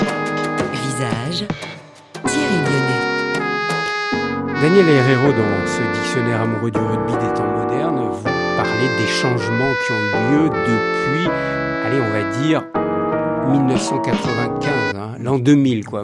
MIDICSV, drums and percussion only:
0, 0, Header, 1, 2, 480
1, 0, Start_track
1, 0, Tempo, 750000
1, 1439, Time_signature, 4, 2, 24, 8
1, 9550, End_track
2, 0, Start_track
2, 0, Title_t, "Drums"
2, 0, Note_on_c, 9, 42, 82
2, 9, Note_on_c, 9, 38, 105
2, 62, Note_off_c, 9, 42, 0
2, 73, Note_off_c, 9, 38, 0
2, 237, Note_on_c, 9, 42, 81
2, 301, Note_off_c, 9, 42, 0
2, 385, Note_on_c, 9, 36, 74
2, 449, Note_off_c, 9, 36, 0
2, 482, Note_on_c, 9, 42, 73
2, 546, Note_off_c, 9, 42, 0
2, 718, Note_on_c, 9, 36, 105
2, 721, Note_on_c, 9, 42, 70
2, 782, Note_off_c, 9, 36, 0
2, 785, Note_off_c, 9, 42, 0
2, 958, Note_on_c, 9, 36, 104
2, 958, Note_on_c, 9, 49, 74
2, 1022, Note_off_c, 9, 36, 0
2, 1022, Note_off_c, 9, 49, 0
2, 8800, Note_on_c, 9, 38, 79
2, 8864, Note_off_c, 9, 38, 0
2, 9040, Note_on_c, 9, 38, 91
2, 9104, Note_off_c, 9, 38, 0
2, 9116, Note_on_c, 9, 36, 107
2, 9119, Note_on_c, 9, 42, 89
2, 9180, Note_off_c, 9, 36, 0
2, 9183, Note_off_c, 9, 42, 0
2, 9363, Note_on_c, 9, 42, 71
2, 9427, Note_off_c, 9, 42, 0
2, 9550, End_track
0, 0, End_of_file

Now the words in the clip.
Visage, Thierry Lyonnais. Daniel Herrero, dans ce dictionnaire amoureux du rugby des temps modernes, vous parlez des changements qui ont eu lieu depuis, allez, on va dire, 1995, hein, l'an 2000, quoi.